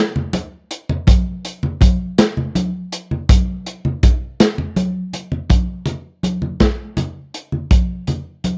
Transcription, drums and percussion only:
0.16 low conga
0.33 closed hi-hat, high conga, low conga
0.71 closed hi-hat
0.89 low conga
1.07 kick, closed hi-hat, high conga, low conga
1.45 closed hi-hat
1.63 low conga
1.81 kick, closed hi-hat, high conga
2.18 snare, closed hi-hat
2.37 low conga
2.55 closed hi-hat, high conga, low conga
2.92 closed hi-hat
3.11 low conga
3.29 kick, closed hi-hat, high conga, low conga
3.66 closed hi-hat
3.85 low conga
4.03 kick, closed hi-hat, high conga, low conga
4.40 snare, closed hi-hat
4.58 low conga
4.76 closed hi-hat, high conga
5.13 closed hi-hat, low conga
5.32 low conga
5.50 kick, closed hi-hat, high conga
5.86 closed hi-hat, low conga
6.23 closed hi-hat, high conga, low conga
6.42 low conga
6.60 kick, snare, closed hi-hat
6.97 closed hi-hat, high conga, low conga
7.34 closed hi-hat
7.52 low conga
7.71 kick, closed hi-hat, high conga
8.07 closed hi-hat, low conga
8.44 closed hi-hat, high conga, low conga

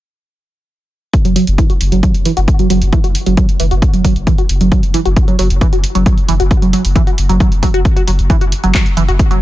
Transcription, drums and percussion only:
1.14 kick, closed hi-hat
1.25 closed hi-hat
1.36 open hi-hat
1.47 closed hi-hat
1.58 kick, closed hi-hat
1.70 closed hi-hat
1.81 open hi-hat
1.92 closed hi-hat
2.03 kick, closed hi-hat
2.14 closed hi-hat
2.25 open hi-hat
2.37 closed hi-hat
2.48 kick, closed hi-hat
2.59 closed hi-hat
2.70 open hi-hat
2.82 closed hi-hat
2.93 kick, closed hi-hat
3.04 closed hi-hat
3.15 open hi-hat
3.26 open hi-hat
3.37 kick, closed hi-hat
3.49 closed hi-hat
3.60 open hi-hat
3.71 closed hi-hat
3.82 kick, closed hi-hat
3.94 closed hi-hat
4.05 kick, open hi-hat
4.16 closed hi-hat
4.27 kick, closed hi-hat
4.38 closed hi-hat
4.49 open hi-hat
4.61 closed hi-hat
4.72 kick, closed hi-hat
4.83 closed hi-hat
4.94 open hi-hat
5.05 closed hi-hat
5.17 kick, closed hi-hat
5.28 closed hi-hat
5.39 open hi-hat
5.50 closed hi-hat
5.61 kick, closed hi-hat
5.73 closed hi-hat
5.84 open hi-hat
5.95 closed hi-hat
6.06 kick, closed hi-hat
6.18 closed hi-hat
6.29 open hi-hat
6.40 closed hi-hat
6.51 kick, closed hi-hat
6.62 closed hi-hat
6.73 open hi-hat
6.85 open hi-hat
6.96 kick, closed hi-hat
7.07 closed hi-hat
7.18 open hi-hat
7.29 closed hi-hat
7.40 kick, closed hi-hat
7.52 closed hi-hat
7.63 kick, open hi-hat
7.74 closed hi-hat
7.85 kick, closed hi-hat
7.97 closed hi-hat
8.08 open hi-hat
8.19 closed hi-hat
8.30 kick, closed hi-hat
8.41 closed hi-hat
8.52 open hi-hat
8.64 closed hi-hat
8.75 kick, clap, closed hi-hat
8.86 closed hi-hat
8.97 open hi-hat
9.08 closed hi-hat
9.19 kick, closed hi-hat
9.31 closed hi-hat

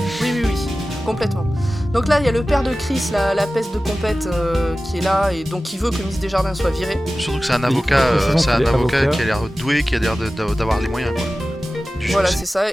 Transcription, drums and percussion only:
0.21 snare, closed hi-hat
0.43 kick, snare
0.67 snare
0.78 snare
0.89 snare
1.12 high tom
1.24 high tom
1.35 mid tom
1.58 mid tom
1.70 mid tom
1.81 mid tom
2.04 floor tom
2.15 floor tom
2.26 floor tom
2.49 kick, crash
2.72 closed hi-hat
2.95 snare, closed hi-hat
3.18 closed hi-hat
3.40 closed hi-hat
3.63 snare, closed hi-hat
3.85 snare, closed hi-hat
4.09 kick, closed hi-hat
4.32 kick, snare, closed hi-hat
4.55 kick, closed hi-hat
4.77 closed hi-hat
5.01 snare, closed hi-hat
5.23 closed hi-hat
5.46 closed hi-hat
5.68 snare, closed hi-hat
5.91 snare, closed hi-hat
6.15 kick, closed hi-hat
6.38 kick, closed hi-hat
6.60 kick, closed hi-hat
6.84 closed hi-hat
7.06 snare, closed hi-hat
7.29 closed hi-hat
7.52 closed hi-hat
7.75 closed hi-hat
7.98 snare, closed hi-hat
8.20 kick, closed hi-hat
8.43 kick, closed hi-hat
8.66 kick, closed hi-hat
8.89 closed hi-hat
9.11 snare, closed hi-hat
9.34 closed hi-hat
9.57 closed hi-hat
9.80 kick, closed hi-hat
10.03 snare, closed hi-hat
10.25 closed hi-hat
10.48 kick, closed hi-hat
10.71 kick, closed hi-hat
10.94 closed hi-hat
11.17 snare, closed hi-hat
11.40 closed hi-hat
11.63 closed hi-hat
11.85 closed hi-hat
12.08 snare, closed hi-hat
12.31 kick, closed hi-hat

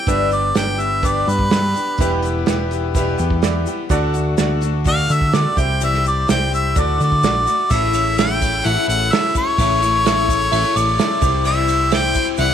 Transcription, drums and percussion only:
0.06 kick, closed hi-hat, shaker
0.31 closed hi-hat, shaker
0.55 snare, closed hi-hat, shaker
0.79 closed hi-hat, shaker
1.03 kick, closed hi-hat, shaker
1.27 closed hi-hat, shaker
1.39 kick
1.50 snare, closed hi-hat, shaker
1.74 closed hi-hat, shaker
1.98 kick, closed hi-hat, shaker
2.22 closed hi-hat, shaker
2.46 snare, closed hi-hat, shaker
2.71 closed hi-hat, shaker
2.95 kick, closed hi-hat, shaker
3.18 closed hi-hat, shaker
3.30 kick
3.42 snare, closed hi-hat, shaker
3.66 closed hi-hat, shaker
3.89 kick, closed hi-hat, shaker
4.13 closed hi-hat, shaker
4.37 snare, closed hi-hat, shaker
4.61 closed hi-hat, shaker
4.85 kick, closed hi-hat, shaker
5.09 closed hi-hat, shaker
5.21 kick
5.33 snare, closed hi-hat, shaker
5.57 kick, closed hi-hat, shaker
5.81 closed hi-hat, shaker
5.94 snare
6.04 closed hi-hat, shaker
6.28 snare, closed hi-hat, shaker
6.52 closed hi-hat, shaker
6.76 kick, closed hi-hat, shaker
7.00 closed hi-hat, shaker
7.12 kick
7.23 kick, snare, closed hi-hat, shaker
7.47 closed hi-hat, shaker
7.70 kick, crash, shaker
7.93 ride, shaker
8.18 snare, ride, shaker
8.42 kick, ride, shaker
8.54 shaker
8.65 ride, shaker
8.89 ride, shaker
9.02 shaker
9.12 snare, ride, shaker
9.35 kick, ride, shaker
9.58 kick, ride, shaker
9.82 ride, shaker
10.06 snare, ride, shaker
10.29 kick, ride, shaker
10.42 shaker
10.52 ride, shaker
10.76 ride, shaker
10.88 shaker
10.99 snare, ride, shaker
11.22 kick, ride, shaker
11.45 crash, shaker
11.68 ride, shaker
11.91 snare, ride, shaker
12.14 kick, ride, shaker
12.26 shaker
12.37 ride, shaker

